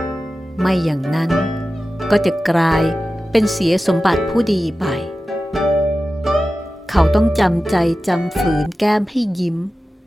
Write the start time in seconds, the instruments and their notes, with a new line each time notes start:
Already playing: upright bass D2, ukulele C4 F#4 A4 D5, resonator guitar played with a steel bar C5
0.59 ukulele C4 F#4 A4 D5
1.04 ukulele C4 F#4 D5
1.29 upright bass A1, ukulele C4 F#4 A4 D5, resonator guitar played with a steel bar E5
1.81 resonator guitar played with a steel bar D5
1.99 ukulele C4 F#4 A4 D5, resonator guitar played with a steel bar D5
2.71 upright bass A1, ukulele E4 G4 A4 C#5, resonator guitar played with a steel bar G5
3.41 ukulele E4 G4 A4 C#5
3.85 ukulele E4 G4 C#5
4.05 resonator guitar played with a steel bar F#5
4.11 upright bass E2, ukulele E4 G4 A4 C#5
4.82 ukulele E4 G4 A4 C#5
5.28 ukulele E4 G4 C#5
5.53 upright bass D2, ukulele D4 G4 A4 D5, resonator guitar played with a steel bar D5
6.24 ukulele D4 G4 A4 D5, resonator guitar played with a steel bar E5
6.94 upright bass D2, ukulele E4 F#4 A4 D5, resonator guitar played with a steel bar D5
7.65 ukulele E4 F#4 A4 D5
8.09 ukulele E4 F#4 D5, resonator guitar played with a steel bar F#5
8.35 upright bass G1, ukulele D4 G4 B4
8.39 resonator guitar played with a steel bar G5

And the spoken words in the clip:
ไม่อย่างนั้นก็จะกลายเป็นเสียสมบัติผู้ดีไปเขาต้องจำใจจำฝืนแก้มให้ยิ้ม